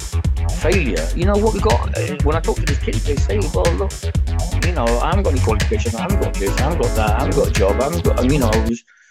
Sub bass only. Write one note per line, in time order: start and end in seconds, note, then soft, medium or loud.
0.25 0.56 F#1 loud
0.61 0.78 F#1 medium
0.86 1.16 F#1 medium
1.22 1.53 F#1 medium
1.59 1.76 F#1 medium
1.83 1.92 C#2 medium
2.20 2.51 F#1 loud
2.56 2.74 F#1 medium
2.81 3.12 F#1 medium
3.17 3.48 F#1 medium
3.54 3.71 F#1 medium
3.78 3.87 C#2 medium
4.15 4.46 F#1 loud
4.51 4.69 F#1 medium
4.76 5.07 F#1 medium
5.12 5.43 F#1 medium
5.49 5.66 F#1 medium
5.73 5.82 C#2 medium
6.10 6.41 F#1 loud
6.47 6.64 F#1 medium
6.71 7.02 F#1 medium
7.07 7.38 F#1 medium
7.44 7.61 F#1 medium
7.69 7.77 C#2 medium
8.05 8.36 F#1 loud
8.42 8.59 F#1 medium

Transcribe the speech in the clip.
failure. You know, what we got, eh, when I talk to these kids, they say, well, look, you know, I haven't got any qualification. I haven't got this. I haven't got that. I haven't got a job. I haven't got, I mean, I was,